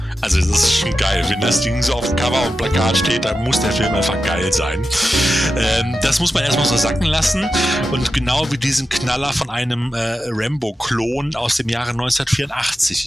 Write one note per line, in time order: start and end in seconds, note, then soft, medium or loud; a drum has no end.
0.31 0.89 D#2 medium
0.31 brush sweep soft
0.53 0.63 G#4 medium
0.62 0.81 A#4 medium
0.62 snare soft
0.62 hi-hat pedal soft
0.82 0.92 C5 medium
0.91 1.20 A#1 medium
0.91 1.12 C#5 medium
0.91 brush sweep soft
1.13 1.23 F5 medium
1.21 1.50 F#2 medium
1.21 1.42 F#5 medium
1.21 snare medium
1.21 hi-hat pedal medium
1.41 1.51 F#3 medium
1.41 1.52 A3 medium
1.41 1.52 C#4 medium
1.41 1.52 D4 medium
1.41 1.53 D#5 medium
1.52 1.98 B1 medium
1.52 1.99 D5 medium
1.52 brush sweep soft
1.83 snare medium
1.83 hi-hat pedal soft
2.01 2.40 F#3 soft
2.01 2.41 G#3 medium
2.01 2.41 B3 soft
2.01 2.41 D4 medium
2.01 muted upright bass stroke soft
2.01 snare soft
2.11 2.58 E2 medium
2.11 brush sweep soft
2.34 2.44 E4 medium
2.43 2.63 F#4 medium
2.43 snare medium
2.43 hi-hat pedal medium
2.61 2.70 C#3 medium
2.61 2.74 A4 medium
2.61 snare soft
2.71 3.00 F#2 medium
2.71 3.18 F3 soft
2.71 3.19 G#3 soft
2.71 3.19 A#3 soft
2.71 3.19 C#4 medium
2.71 brush sweep soft
2.76 2.93 A#4 medium
2.94 3.04 C#5 medium
3.02 3.30 C#3 medium
3.02 3.22 D#5 medium
3.02 snare soft
3.02 hi-hat pedal medium
3.21 3.33 E5 medium
3.21 snare soft
3.32 3.89 C#2 medium
3.32 3.52 F5 medium
3.32 brush sweep soft
3.52 3.90 F3 medium
3.52 3.91 G#3 medium
3.52 3.91 A#3 medium
3.52 3.91 D#4 medium
3.52 3.63 F#5 medium
3.63 3.82 D#5 medium
3.63 snare medium
3.63 hi-hat pedal medium
3.82 3.93 F5 loud
3.82 snare soft
3.91 4.37 C#2 medium
3.91 4.38 E3 soft
3.91 4.38 G#3 soft
3.91 4.38 B3 soft
3.91 4.38 D#4 medium
3.91 4.12 E5 medium
3.91 brush sweep soft
4.13 4.23 D#5 medium
4.23 4.42 C#5 medium
4.23 snare medium
4.23 hi-hat pedal soft
4.41 4.51 G2 medium
4.41 4.53 B4 medium
4.41 snare soft
4.52 4.97 C2 medium
4.52 4.99 A#4 medium
4.52 brush sweep soft
4.83 hi-hat pedal medium
5.00 muted upright bass stroke soft
5.00 snare medium
5.13 5.69 B1 medium
5.13 5.57 F#3 medium
5.13 5.58 G#3 medium
5.13 5.58 C#4 medium
5.13 5.58 D#4 medium
5.13 brush sweep soft
5.13 kick medium
5.13 crash medium
5.43 5.63 D#5 medium
5.43 snare medium
5.43 hi-hat pedal soft
5.62 5.90 F#5 medium
5.62 snare soft
5.71 5.99 F#1 medium
5.71 brush sweep soft
5.94 6.03 D#5 medium
6.01 6.29 A1 medium
6.01 snare medium
6.01 hi-hat pedal medium
6.32 6.89 A#1 medium
6.32 6.52 D#5 medium
6.32 brush sweep soft
6.49 6.90 F#3 medium
6.49 6.90 G#3 medium
6.49 6.90 C#4 medium
6.49 6.90 D4 medium
6.49 6.50 F5 medium
6.53 6.80 F#5 medium
6.63 snare soft
6.63 hi-hat pedal soft
6.78 6.80 C#5 medium
6.83 6.93 D5 medium
6.91 7.37 F#1 medium
6.91 brush sweep soft
7.22 7.42 D#5 medium
7.22 snare soft
7.22 hi-hat pedal soft
7.40 7.70 F#5 medium
7.40 muted upright bass stroke soft
7.40 snare soft
7.51 7.97 D#2 medium
7.51 7.98 F#3 medium
7.51 7.98 G#3 medium
7.51 7.98 C#4 medium
7.51 7.98 F4 medium
7.51 brush sweep soft
7.74 7.80 D#5 medium
7.83 snare soft
7.83 hi-hat pedal soft
8.00 8.11 C#2 medium
8.00 snare soft
8.12 8.69 A#1 medium
8.12 brush sweep medium
8.43 snare medium
8.43 hi-hat pedal medium
8.62 snare soft
8.72 9.09 D#2 medium
8.72 brush sweep soft
8.91 9.01 F#3 medium
8.91 9.02 G#3 medium
8.91 9.02 C#4 medium
8.91 9.02 F4 medium
9.03 snare soft
9.03 hi-hat pedal soft
9.12 9.21 G#2 medium
9.22 9.31 A#2 medium
9.22 9.32 F#3 medium
9.22 9.32 G#3 medium
9.22 9.33 C#4 medium
9.22 9.33 F4 medium
9.31 9.89 F#2 medium
9.31 brush sweep soft
9.63 snare medium
9.63 hi-hat pedal medium
9.82 snare soft